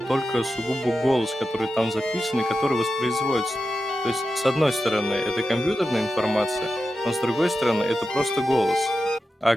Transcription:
0.05 G4 G5 A#5
0.45 F5 C6
0.64 A4
0.83 A#4 D#5 G5
1.01 A4
1.22 D5 A5
1.59 G5 A#5
1.80 F5
1.98 D#5 C6
2.17 F5
2.35 G5 C#6
2.75 A5
3.13 G5
3.32 F#5
3.51 G4 E5
3.89 F#5
4.27 E5
4.66 F#4 D5 D6
5.04 A#4
5.43 C5
5.80 F#4 D5 A5
6.19 D#5
6.57 D5
6.77 C5
6.95 G4 A#4 A#5
7.32 A4 D5
7.72 A#4 D#5
7.90 F5
8.10 G4 G5 C6
8.29 D6
8.49 A4 A#5
8.69 C6
8.86 A#4 D6
9.06 D#6

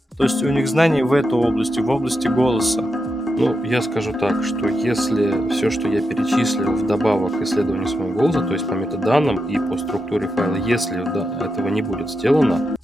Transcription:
0.22 A3 C4
0.56 E4
0.90 C4
1.24 E4
1.43 C4
1.77 E4
2.11 C4
2.25 A3 C4
2.59 E4
2.93 C4
3.27 E4
3.46 C4
3.80 E4
4.14 C4
4.30 A3 C4
4.64 E4
4.98 C4
5.32 E4
5.51 C4
5.84 E4
6.18 C4
6.32 A3 C4
6.66 E4
7.01 C4
7.33 E4
7.52 C4
7.85 E4
8.19 C4
8.34 F3 C4
8.69 F4
9.02 C4
9.36 F4
9.55 C4
9.89 F4
10.23 C4
10.37 F3 C4
10.71 F4
11.06 C4
11.40 F4
11.58 C4
11.93 F4
12.27 C4
12.42 A3 C4

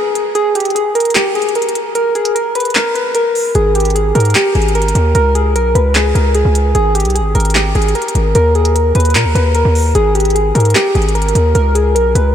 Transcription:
Already playing: G#4
0.15 closed hi-hat
0.35 G#4, closed hi-hat
0.55 G4, closed hi-hat
0.60 closed hi-hat
0.65 closed hi-hat
0.70 closed hi-hat
0.75 G#4, closed hi-hat
0.95 A#4, closed hi-hat
1.00 closed hi-hat
1.05 closed hi-hat
1.10 closed hi-hat
1.15 G4, clap, closed hi-hat
1.35 G#4, closed hi-hat
1.42 closed hi-hat
1.49 closed hi-hat
1.55 A#4, closed hi-hat
1.62 closed hi-hat
1.69 closed hi-hat
1.75 closed hi-hat
1.95 A#4, closed hi-hat
2.15 G#4, closed hi-hat
2.25 closed hi-hat
2.35 A#4, closed hi-hat
2.55 B4, closed hi-hat
2.60 closed hi-hat
2.65 closed hi-hat
2.70 closed hi-hat
2.75 A#4, clap, closed hi-hat
2.95 B4, closed hi-hat
3.15 A#4, closed hi-hat
3.35 open hi-hat
3.55 G#1 G#4, closed hi-hat
3.75 G4, closed hi-hat
3.80 closed hi-hat
3.85 closed hi-hat
3.90 closed hi-hat
3.95 G#4, closed hi-hat
4.15 G#2 A#4, closed hi-hat
4.20 closed hi-hat
4.25 closed hi-hat
4.30 closed hi-hat
4.35 G4, clap, closed hi-hat
4.55 G#1 G#4, closed hi-hat
4.62 closed hi-hat
4.68 closed hi-hat
4.75 A#4, closed hi-hat
4.82 closed hi-hat
4.88 closed hi-hat
4.95 D#2, closed hi-hat
5.15 C#2 A#4, closed hi-hat
5.35 G#4, closed hi-hat
5.55 B1 A#4, closed hi-hat
5.75 C#2 B4, closed hi-hat
5.95 G#4, clap, closed hi-hat
6.15 C#2 A#4, closed hi-hat
6.35 G#4, closed hi-hat
6.45 C#2
6.55 closed hi-hat
6.75 G#1 G#4, closed hi-hat
6.95 G4, closed hi-hat
7.00 closed hi-hat
7.05 B1, closed hi-hat
7.10 closed hi-hat
7.15 G#4, closed hi-hat
7.20 G#1
7.35 G#1 A#4, closed hi-hat
7.40 closed hi-hat
7.45 closed hi-hat
7.50 closed hi-hat
7.55 G4, clap, closed hi-hat
7.75 G#1 G#4, closed hi-hat
7.82 closed hi-hat
7.88 closed hi-hat
7.95 A#4, closed hi-hat
8.02 closed hi-hat
8.08 closed hi-hat
8.15 G#1, closed hi-hat
8.35 D#2 A#4, closed hi-hat
8.55 G#4, closed hi-hat
8.65 closed hi-hat
8.75 A#4, closed hi-hat
8.95 D#2 B4, closed hi-hat
9.00 closed hi-hat
9.05 closed hi-hat
9.10 closed hi-hat
9.15 A#2 A#4, clap, closed hi-hat
9.25 D#2
9.35 D#2 B4, closed hi-hat
9.55 A#4, closed hi-hat
9.65 D#2
9.75 open hi-hat
9.95 G#1 G#4, closed hi-hat
10.15 G4, closed hi-hat
10.20 closed hi-hat
10.25 closed hi-hat
10.30 closed hi-hat
10.35 G#4, closed hi-hat
10.55 G#2 A#4, closed hi-hat
10.60 closed hi-hat
10.65 closed hi-hat
10.70 closed hi-hat
10.75 G4, clap, closed hi-hat
10.95 G#1 G#4, closed hi-hat
11.02 closed hi-hat
11.09 closed hi-hat
11.15 A#4, closed hi-hat
11.22 closed hi-hat
11.28 closed hi-hat
11.35 D#2, closed hi-hat
11.55 C#2 A#4, closed hi-hat
11.75 G#4, closed hi-hat
11.95 B1 A#4, closed hi-hat
12.15 C#2 B4, closed hi-hat

